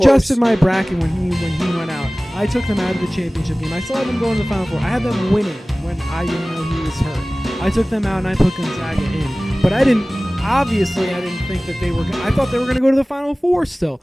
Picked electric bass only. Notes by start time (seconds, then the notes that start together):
1.01 F1
1.30 F1
2.61 F1
2.92 A1
3.35 A#1
4.09 F2
4.24 D2
4.67 D2
4.96 A#2
5.69 C#2
5.99 C#2
7.31 C#2
7.60 C#2
8.04 D#2
8.77 A#1
8.91 G2
9.36 G2
9.65 D#3
10.09 G2
10.24 F2
10.38 F2
10.68 F2
11.98 F2
12.28 C2
12.71 A#1